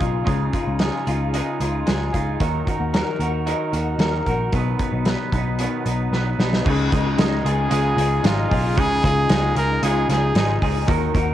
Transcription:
Already playing: clean electric guitar C#3 D#4 G#4
0.00 picked electric bass B1, clean electric guitar D#4 F4 G#4, kick, closed hi-hat
0.24 picked electric bass C#2, clean electric guitar C#3 G#3 D#4 F4 G#4, kick, closed hi-hat
0.53 clean electric guitar D#4 F4 G#4, kick, closed hi-hat
0.67 picked electric bass C#2
0.79 clean electric guitar G#3 D#4 F4 G#4, snare, closed hi-hat
1.07 picked electric bass C#2, clean electric guitar D#4 F4 G#4, closed hi-hat
1.33 clean electric guitar C#3 G#3 D#4 F4 G#4, closed hi-hat
1.60 picked electric bass C#2, clean electric guitar D#4 F4 G#4, closed hi-hat
1.86 picked electric bass C#2, clean electric guitar G#3 D#4 F4 G#4, snare, closed hi-hat
2.13 picked electric bass C#2, clean electric guitar D#4 F4 G#4, kick, closed hi-hat
2.40 picked electric bass D#2, clean electric guitar D#3 F#3 D#4 F#4 A#4, kick, closed hi-hat
2.67 clean electric guitar D#4 F#4 A#4, kick, closed hi-hat
2.80 picked electric bass D#2
2.94 clean electric guitar F#3 D#4 F#4 A#4, snare, closed hi-hat
3.19 picked electric bass D#2, clean electric guitar D#4 F#4 A#4, closed hi-hat
3.46 clean electric guitar D#3 F#3 D#4 F#4 A#4, closed hi-hat
3.72 picked electric bass D#2, clean electric guitar D#4 F#4 A#4, closed hi-hat
3.99 picked electric bass D#2, clean electric guitar F#3 D#4 F#4 A#4, snare, closed hi-hat
4.26 picked electric bass A#1, clean electric guitar D#4 F#4 A#4, kick, closed hi-hat
4.52 picked electric bass B1, clean electric guitar B2 D#3 F#3 B3 D#4 B4, kick, closed hi-hat
4.79 clean electric guitar B3 D#4 B4, kick, closed hi-hat
4.84 clean electric guitar F#3
4.92 picked electric bass B1
5.05 clean electric guitar F#3 B3 D#4, snare, closed hi-hat
5.09 clean electric guitar B4
5.32 picked electric bass B1, clean electric guitar F#3 B3 D#4 B4, kick, closed hi-hat
5.59 clean electric guitar B2 D#3 F#3 B3 D#4 B4, closed hi-hat
5.86 picked electric bass B1, clean electric guitar F#3 B3 D#4 B4, closed hi-hat
6.11 picked electric bass B1, clean electric guitar F#3 B3 D#4, snare
6.15 clean electric guitar B4
6.39 picked electric bass B1, clean electric guitar F#3 B3 D#4 B4, snare
6.53 snare
6.65 picked electric bass C#2, clean electric guitar C#3 G#3 D#4 F4 G#4, kick, crash
6.92 picked electric bass C#2, clean electric guitar D#4 F4 G#4, kick, closed hi-hat
7.06 clean electric guitar F4
7.18 picked electric bass C#2, clean electric guitar G#3 D#4 F4 G#4, snare, closed hi-hat
7.44 picked electric bass C#2, clean electric guitar D#4 F4 G#4, trumpet G#4, closed hi-hat
7.70 picked electric bass C#2, clean electric guitar C#3 G#3 D#4 F4 G#4, closed hi-hat
7.97 picked electric bass C#2, clean electric guitar D#4 F4 G#4, closed hi-hat
8.23 picked electric bass G#1, clean electric guitar G#3 D#4 F4 G#4, trumpet F4, snare, closed hi-hat
8.49 picked electric bass B1, clean electric guitar D#4 F4 G#4, kick, open hi-hat
8.76 picked electric bass C#2, clean electric guitar C#3 G#3 D#4 F4 G#4, trumpet G#4, kick, closed hi-hat
9.03 picked electric bass C#2, clean electric guitar D#4 F4 G#4, trumpet G#4, kick, closed hi-hat
9.29 picked electric bass C#2, clean electric guitar G#3 D#4 F4 G#4, snare, closed hi-hat
9.56 picked electric bass C#2, clean electric guitar D#4 F4 G#4, trumpet A#4, closed hi-hat
9.83 picked electric bass C#2, clean electric guitar C#3 G#3 D#4 F4 G#4, trumpet G#4, closed hi-hat
10.09 picked electric bass C#2, clean electric guitar D#4 F4 G#4, trumpet G#4, snare, closed hi-hat
10.35 picked electric bass G#1, clean electric guitar G#3 D#4 F4 G#4, snare, closed hi-hat
10.62 picked electric bass C#2, clean electric guitar D#4 F4 G#4, kick, open hi-hat
10.87 picked electric bass D#2, clean electric guitar D#3 F#3 D#4 F#4 A#4, kick, closed hi-hat
11.14 picked electric bass D#2, clean electric guitar D#4 F#4 A#4, kick, closed hi-hat

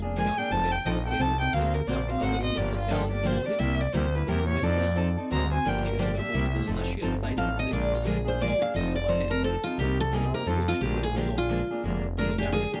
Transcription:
Already playing: fm bass F1
0.02 steel-string acoustic guitar A#3 D4 G#4
0.16 steel-string acoustic guitar D3 F3 G#3 A#3 D4 F4 G#4 A#4, violin G#5
0.38 steel-string acoustic guitar A#3 D4 G#4, violin G5
0.51 fm bass F1, steel-string acoustic guitar F3 C4 D#4 A4, violin A5
0.72 violin G5
0.85 fm bass A#1, steel-string acoustic guitar F3 C4 D#4 A4, violin D#5
1.07 steel-string acoustic guitar C4 D#4 A4, violin G5
1.18 fm bass C2, steel-string acoustic guitar F3 C4 D#4 A4, violin A5
1.40 steel-string acoustic guitar C4 D#4 A4, violin G5
1.53 fm bass D2, steel-string acoustic guitar D3 A#3 C4 F#4 C5, violin F5
1.74 violin A#4
1.87 fm bass A#1, steel-string acoustic guitar D3 A#3 C4 F#4 C5, violin D5
2.08 steel-string acoustic guitar C4 F#4 C5, violin F5
2.20 fm bass G#1, steel-string acoustic guitar D3 A#3 C4 F#4 C5, violin F#5
2.42 steel-string acoustic guitar C4 F#4 C5, violin D#5
2.54 fm bass G1, steel-string acoustic guitar D3 F3 A#3 D4 G4, violin D5
2.78 violin F4
2.90 steel-string acoustic guitar D3 F3 A#3 D4 G4, violin A4
3.10 steel-string acoustic guitar A#3 D4 G4, violin D5
3.22 steel-string acoustic guitar D3 F3 A#3 D4 G4
3.27 violin C5
3.45 steel-string acoustic guitar A#3 D4 G4, violin D5
3.58 fm bass C2, steel-string acoustic guitar C3 G3 A#3 E4 G4, violin E5
3.81 violin D5
3.93 fm bass D2, steel-string acoustic guitar C3 G3 A#3 E4 G4, violin C5
4.15 steel-string acoustic guitar A#3 E4 G4, violin B4
4.27 fm bass E2, steel-string acoustic guitar C3 G3 A#3 E4 G4, violin A#4
4.48 steel-string acoustic guitar A#3 E4 G4, violin C#5
4.62 fm bass F2, steel-string acoustic guitar F3 C4 D#4 A4, violin D5
4.96 steel-string acoustic guitar F3 C4 D#4 A4
5.17 steel-string acoustic guitar C4 D#4 A4
5.31 fm bass D2, steel-string acoustic guitar D3 A#3 C4 F#4 C5, violin A#5
5.51 steel-string acoustic guitar C4 F#4 C5, violin G#5
5.65 fm bass G1, steel-string acoustic guitar D3 F3 A#3 D4 G4, violin G5
5.87 violin A#4
5.98 steel-string acoustic guitar D3 F3 A#3 D4 G4, violin D5
6.18 steel-string acoustic guitar A#3 D4 G4, violin E5
6.33 fm bass C2, steel-string acoustic guitar C3 G3 A#3 E4 G4
6.53 steel-string acoustic guitar A#3 E4 G4
6.66 fm bass F1, steel-string acoustic guitar F3 C4 D#4 A4
7.01 fm bass G1, steel-string acoustic guitar F3 C4 D#4 A4
7.23 steel-string acoustic guitar C4 D#4 A4
7.36 fm bass A1, steel-string acoustic guitar F3 C4 D#4 A4 F5
7.57 steel-string acoustic guitar C4 D#4 A4 D#5
7.70 fm bass A#1, steel-string acoustic guitar D3 F3 G#3 A#3 D4 F4 G#4 A#4 D5
7.95 steel-string acoustic guitar F4
8.05 steel-string acoustic guitar D3 F3 G#3 A#3 D4 F4 G#4 A#4
8.25 steel-string acoustic guitar A#3 D4 G#4 C5
8.40 steel-string acoustic guitar D3 F3 G#3 A#3 D4 F4 G#4 A#4 D5
8.59 steel-string acoustic guitar A#3 D4 G#4 F5
8.74 fm bass F1, steel-string acoustic guitar F3 C4 D#4 A4 D#5
8.95 steel-string acoustic guitar D5
9.08 steel-string acoustic guitar F3 C4 D#4 A4 C5
9.30 steel-string acoustic guitar C4 D#4 A4 A#4
9.43 steel-string acoustic guitar F3 C4 D#4 A4
9.64 steel-string acoustic guitar C4 D#4 F4 A4
9.78 fm bass C2, steel-string acoustic guitar C3 G3 A#3 D#4 G4
10.00 steel-string acoustic guitar A4
10.13 steel-string acoustic guitar C3 G3 A#3 D#4 G4 G#4
10.34 steel-string acoustic guitar A#3 D#4 G4 A#4
10.46 fm bass F2, steel-string acoustic guitar F3 C4 D#4 A4
10.67 steel-string acoustic guitar C4 D#4 F4 A4
10.80 fm bass A#1, steel-string acoustic guitar D3 F3 G#3 A#3 D4 F4 G4 G#4 A#4
11.03 steel-string acoustic guitar G#4
11.15 steel-string acoustic guitar D3 F3 G#3 A#3 D4 F4 G4 G#4 A#4
11.36 steel-string acoustic guitar A#3 D4 F4 G#4
11.49 steel-string acoustic guitar D3 F3 G#3 A#3 D4 F4 G#4 A#4
11.71 steel-string acoustic guitar A#3 D4 G#4
11.84 fm bass F1, steel-string acoustic guitar D3 F3 G#3 A#3 D4 F4 G#4 A#4
12.17 steel-string acoustic guitar D3 F3 G#3 A#3 D4 F4 G#4 A#4
12.38 steel-string acoustic guitar A#3 D4 G4 G#4
12.52 steel-string acoustic guitar D3 F3 G#3 A#3 D4 F4 G#4 A#4
12.73 steel-string acoustic guitar A#3 D4 G4 G#4

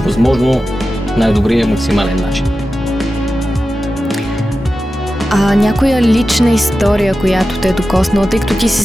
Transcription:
Already playing: analog polysynth G#3 B3 E4 G#4 B4, supersaw synth G#3 B3 E4, lead electric guitar G#4, digital synth lead G#5
0.12 detuned saw bass E1, closed hi-hat, mid tom, shaker
0.25 detuned saw bass F#1, supersaw synth F#3 A3, analog polysynth A3 C#4 E4 F#4 A4, lead electric guitar A4, digital synth lead A5, kick, closed hi-hat, shaker
0.39 detuned saw bass F#1, closed hi-hat, shaker
0.53 detuned saw bass F#1, closed hi-hat
0.66 detuned saw bass F#1, analog polysynth A3 C#4 E4 F#4 B4, closed hi-hat, shaker
0.80 detuned saw bass F#1, snare, closed hi-hat, shaker
0.94 detuned saw bass F#1, shaker
1.08 detuned saw bass F#1, analog polysynth A3 C#4 E4 F#4 A4, lead electric guitar F#4, digital synth lead F#5, closed hi-hat
1.22 detuned saw bass F#1, closed hi-hat, shaker
1.35 detuned saw bass F#2, kick, closed hi-hat, shaker
1.49 detuned saw bass F#1, analog polysynth A3 C#4 E4 F#4 A4, shaker
1.63 detuned saw bass F#1, lead electric guitar C#4, digital synth lead C#5, closed hi-hat
1.77 detuned saw bass C#2, closed hi-hat, shaker
1.90 detuned saw bass F#1, analog polysynth A3 C#4 E4 F#4 A4, snare, closed hi-hat, shaker
2.04 detuned saw bass F#1, shaker
2.18 detuned saw bass F#1, analog polysynth A2 A3 C#4 E4 F#4 A4, closed hi-hat
2.32 detuned saw bass F#1, closed hi-hat, mid tom, shaker
2.45 detuned saw bass A1, analog polysynth A2 A3 C#4 E4 G4 A4, supersaw synth G3 C#4, kick, closed hi-hat, shaker
2.59 detuned saw bass A1, snare, closed hi-hat, mid tom, shaker
2.73 detuned saw bass A1, lead electric guitar C#4, digital synth lead C#5, closed hi-hat
2.87 detuned saw bass A1, analog polysynth A2 A3 C#4 E4 G4 B4, closed hi-hat, shaker
3.00 detuned saw bass A1, snare, closed hi-hat, shaker
3.14 detuned saw bass A1, shaker
3.28 detuned saw bass A1, analog polysynth A2 A3 C#4 E4 G4 A4, closed hi-hat
3.42 detuned saw bass A1, closed hi-hat, shaker
3.56 detuned saw bass A2, kick, closed hi-hat, shaker
3.69 detuned saw bass A1, analog polysynth A2 A3 C#4 E4 G4 A4, shaker
3.83 detuned saw bass A1, closed hi-hat
3.97 detuned saw bass E2, closed hi-hat, shaker
4.10 detuned saw bass A2, analog polysynth A2 A3 C#4 E4 G4 A4, snare, closed hi-hat, shaker
4.24 detuned saw bass A1, analog polysynth A2 A3 C#4 E4 G4 C#5, shaker
4.38 detuned saw bass A2, closed hi-hat, mid tom
4.52 detuned saw bass A1, closed hi-hat, mid tom, shaker
4.65 detuned saw bass D2, analog polysynth D3 A3 B3 D4 F#4 A4, supersaw synth D3 A3 B3 E4 F#4, lead electric guitar F#4, digital synth lead F#5, kick, closed hi-hat, shaker
4.79 detuned saw bass D2, closed hi-hat, shaker
4.93 detuned saw bass D2, closed hi-hat
5.07 detuned saw bass D2, analog polysynth D3 A3 B3 D4 F#4 B4, closed hi-hat, shaker
5.21 detuned saw bass D2, snare, clap, closed hi-hat, shaker
5.34 detuned saw bass D2, shaker
5.48 detuned saw bass D2, analog polysynth D3 A3 B3 D4 F#4 A4, lead electric guitar F#4, digital synth lead F#5, closed hi-hat
5.62 detuned saw bass D2, closed hi-hat, shaker
5.76 detuned saw bass D1, kick, closed hi-hat, shaker
5.89 detuned saw bass D2, analog polysynth D3 A3 B3 D4 F#4 A4, shaker
6.03 detuned saw bass D2, lead electric guitar A4, digital synth lead A5, closed hi-hat
6.17 detuned saw bass A1, closed hi-hat, shaker
6.31 detuned saw bass D2, analog polysynth D3 A3 B3 D4 F#4 A4, snare, clap, closed hi-hat, shaker
6.44 detuned saw bass D2, shaker
6.58 detuned saw bass D2, analog polysynth A3 B3 D4 F#4 A4, closed hi-hat
6.72 detuned saw bass D2, closed hi-hat, mid tom, shaker
6.86 detuned saw bass E1, supersaw synth G#3, analog polysynth G#3 B3 E4 G#4 B4, kick, closed hi-hat, shaker
7.00 detuned saw bass E1, snare, closed hi-hat, mid tom, shaker
7.13 detuned saw bass E1, lead electric guitar G#4, digital synth lead G#5, closed hi-hat
7.27 detuned saw bass E1, analog polysynth G#3 B3 E4 G#4 C#5, closed hi-hat, shaker
7.41 detuned saw bass E1, snare, clap, closed hi-hat, shaker
7.55 detuned saw bass E1, shaker
7.68 detuned saw bass E1, analog polysynth G#3 B3 E4 G#4 B4, closed hi-hat
7.82 detuned saw bass E1, closed hi-hat, shaker
7.96 detuned saw bass E2, kick, closed hi-hat, shaker
8.10 detuned saw bass E1, analog polysynth G#3 B3 E4 G#4 B4, shaker
8.23 detuned saw bass E1, closed hi-hat
8.37 detuned saw bass B1, closed hi-hat, shaker
8.51 detuned saw bass E1, analog polysynth G#3 B3 E4 G#4 B4, snare, clap, closed hi-hat, shaker
8.65 detuned saw bass E1, shaker
8.78 detuned saw bass E1, analog polysynth G#3 B3 E4 G#4 B4, closed hi-hat, mid tom

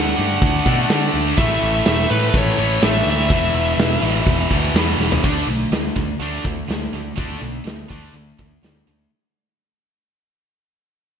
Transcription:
Already playing: picked electric bass D2, distorted electric guitar D3 A3 D4, lead electric guitar F#5
0.17 picked electric bass G2, distorted electric guitar D3 A3 D4
0.41 picked electric bass D2, kick, open hi-hat
0.66 picked electric bass B2, distorted electric guitar D3 A3 D4, kick
0.89 picked electric bass D3, distorted electric guitar D3 A3 D4, snare, open hi-hat
1.14 picked electric bass D2
1.27 snare
1.37 picked electric bass A1, distorted electric guitar A2 E3 A3, lead electric guitar E5, kick, open hi-hat
1.50 snare
1.62 picked electric bass A1
1.85 picked electric bass E1, lead electric guitar E5, snare, open hi-hat
2.08 picked electric bass A2, distorted electric guitar A2 E3 A3, lead electric guitar B4
2.30 lead electric guitar B4, open hi-hat
2.34 picked electric bass A1, lead electric guitar C#5, kick
2.58 picked electric bass A1, distorted electric guitar A2 E3 A3
2.81 picked electric bass A1, distorted electric guitar A2 E3 A3, lead electric guitar E5, snare, open hi-hat
3.06 picked electric bass D2
3.10 lead electric guitar E5
3.19 snare
3.30 picked electric bass E1, distorted electric guitar E2 B2 E3, kick, open hi-hat
3.55 picked electric bass E1
3.78 picked electric bass E1, snare, open hi-hat
4.01 picked electric bass A1, distorted electric guitar E2 B2 E3
4.26 picked electric bass E1, kick, open hi-hat
4.51 picked electric bass D2, distorted electric guitar E2 B2 E3, kick
4.74 picked electric bass E2, distorted electric guitar E2 B2 E3, snare, open hi-hat
4.98 picked electric bass E1, snare
5.12 floor tom
5.24 picked electric bass D2, distorted electric guitar D3 A3 D4, kick, crash
5.47 picked electric bass B1, distorted electric guitar D3 A3, closed hi-hat
5.71 picked electric bass D2, distorted electric guitar D3 A3, snare, closed hi-hat
5.96 picked electric bass D2, distorted electric guitar D3 A3, kick, snare, closed hi-hat
6.20 picked electric bass D2, distorted electric guitar D3 A3 D4, closed hi-hat
6.44 picked electric bass D2, distorted electric guitar D3 A3, kick, closed hi-hat
6.69 picked electric bass D2, distorted electric guitar D3 A3, snare, closed hi-hat
6.93 picked electric bass D2, distorted electric guitar D3 A3, closed hi-hat
7.17 picked electric bass D2, distorted electric guitar D3 A3 D4, kick, closed hi-hat
7.41 picked electric bass B1, distorted electric guitar D3 A3, closed hi-hat
7.65 picked electric bass D2, distorted electric guitar D3 A3, snare, closed hi-hat
7.90 picked electric bass D2, distorted electric guitar D3 A3 D4, kick, closed hi-hat
8.13 picked electric bass D2, distorted electric guitar D3 A3, closed hi-hat
8.39 picked electric bass D2, distorted electric guitar D3 A3, kick, closed hi-hat
8.63 picked electric bass D2, distorted electric guitar D3 A3, snare, closed hi-hat
8.87 picked electric bass D2, distorted electric guitar D3 A3, closed hi-hat

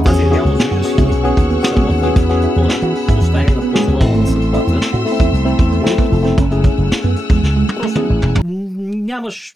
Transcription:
0.05 slap bass E2, tine electric piano B3 C#4 F#4 G#4, clean electric guitar C#4, string section G#4 F#5 C#6 E6, kick, crash
0.20 closed hi-hat
0.31 tine electric piano B3 C#4 F#4 G#4, clean electric guitar E4, closed hi-hat
0.45 slap bass C#2, muted clean electric guitar stroke, closed hi-hat
0.60 snare
0.71 slap bass F#2, clean electric guitar F#4, closed hi-hat
0.84 tine electric piano B3 C#4 F#4 G#4, muted clean electric guitar stroke, open hi-hat
0.98 slap bass C#2, clean electric guitar E4, kick, closed hi-hat
1.11 slap bass B1, closed hi-hat
1.23 tine electric piano B3 C#4 F#4 G#4, clean electric guitar C#4, closed hi-hat
1.37 slap bass D#2, kick, closed hi-hat
1.50 clean electric guitar B3, closed hi-hat
1.63 tine electric piano B3 C#4 F#4 G#4, snare
1.76 clean electric guitar G#3, kick, closed hi-hat
1.89 slap bass D#2, muted clean electric guitar stroke, open hi-hat
2.02 tine electric piano B3 C#4 F#4 G#4, clean electric guitar B3, closed hi-hat
2.16 slap bass E2, clean electric guitar C#4, string section B5, kick, closed hi-hat
2.29 tine electric piano B3 C#4 F#4 G#4, snare, closed hi-hat
2.42 clean electric guitar E4, closed hi-hat
2.55 slap bass E2, muted clean electric guitar stroke, closed hi-hat
2.69 muted slap bass stroke, snare
2.81 slap bass E3, clean electric guitar F#4, closed hi-hat
2.95 muted clean electric guitar stroke, open hi-hat
3.08 slap bass G#2, clean electric guitar E4, kick, closed hi-hat
3.21 slap bass E2, closed hi-hat
3.35 clean electric guitar C#4, closed hi-hat
3.48 muted clean electric guitar stroke, kick, closed hi-hat
3.61 clean electric guitar B3, closed hi-hat
3.73 clean electric guitar G#3, tine electric piano B3 C#4 F#4 G#4, snare
3.88 slap bass C#2, closed hi-hat
4.00 slap bass A1, tine electric piano A3 C4 E4 A4, string section A3 E5 C6 E6, muted clean electric guitar stroke, kick, crash
4.14 slap bass G#1, clean electric guitar A3, closed hi-hat
4.27 slap bass A1, clean electric guitar C4, closed hi-hat
4.41 closed hi-hat
4.52 tine electric piano A3 C4 E4 A4, clean electric guitar E4, closed hi-hat
4.67 slap bass E2, muted clean electric guitar stroke, closed hi-hat
4.80 muted slap bass stroke, snare
4.93 slap bass A2, clean electric guitar F#4, closed hi-hat
5.05 tine electric piano A3 B3 E4 A4, muted clean electric guitar stroke, open hi-hat
5.12 tine electric piano C4
5.20 slap bass E2, clean electric guitar E4, kick, closed hi-hat
5.32 slap bass C2, closed hi-hat
5.45 tine electric piano A3 C4 E4 A4, clean electric guitar C4, closed hi-hat
5.59 slap bass E2, muted clean electric guitar stroke, kick, closed hi-hat
5.71 clean electric guitar C4, closed hi-hat
5.83 tine electric piano A3 C4 E4 A4, snare
5.98 clean electric guitar B3, kick, closed hi-hat
6.12 slap bass F1, muted clean electric guitar stroke, open hi-hat
6.23 tine electric piano A3 C4 E4 A4, clean electric guitar C4, snare, closed hi-hat
6.37 slap bass F#1, clean electric guitar C#4, string section F#5 G#5 E6, kick, closed hi-hat
6.51 tine electric piano A3 C#4 E4 G#4, closed hi-hat
6.63 clean electric guitar C#4, kick, closed hi-hat
6.77 slap bass F#1, muted clean electric guitar stroke, closed hi-hat
6.92 muted slap bass stroke, snare
7.03 slap bass F#2, clean electric guitar B3, closed hi-hat
7.16 muted clean electric guitar stroke, closed hi-hat
7.29 slap bass E2, clean electric guitar G#3, kick, closed hi-hat
7.43 slap bass C#2, snare
7.56 clean electric guitar G#3
7.69 muted clean electric guitar stroke, high tom
7.82 clean electric guitar A3, high tom
7.95 tine electric piano A3 C#4 E4 G#4, clean electric guitar B3, mid tom
8.10 slap bass A1
8.22 slap bass E1, muted clean electric guitar stroke, floor tom
8.35 slap bass D#1, clean electric guitar C#4, floor tom

